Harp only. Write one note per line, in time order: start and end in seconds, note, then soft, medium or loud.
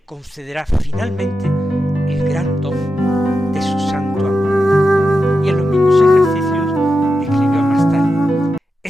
0.93 2.44 G2 soft
1.18 1.69 B3 soft
1.44 2.49 D3 soft
1.70 2.18 B3 soft
1.95 3.54 D4 soft
2.20 2.49 B3 soft
2.45 4.15 G2 soft
2.71 3.24 C4 soft
2.98 6.88 G3 soft
3.25 3.87 C4 soft
3.55 7.31 D4 soft
3.88 4.21 C4 soft
4.16 7.31 G2 soft
4.44 4.95 A3 soft
4.71 7.31 D3 soft
4.97 5.47 A3 soft
5.22 6.24 B3 soft
5.48 5.98 A3 soft
5.74 8.58 F#4 soft
5.99 6.50 A3 soft
6.25 6.75 B3 soft
6.51 7.01 A3 soft
6.76 7.19 B3 soft
7.02 7.51 A3 soft
7.27 8.58 A2 soft
7.52 8.02 A3 soft
7.77 8.58 E3 soft
8.04 8.52 A3 soft
8.28 8.58 B3 soft
8.53 8.58 A3 soft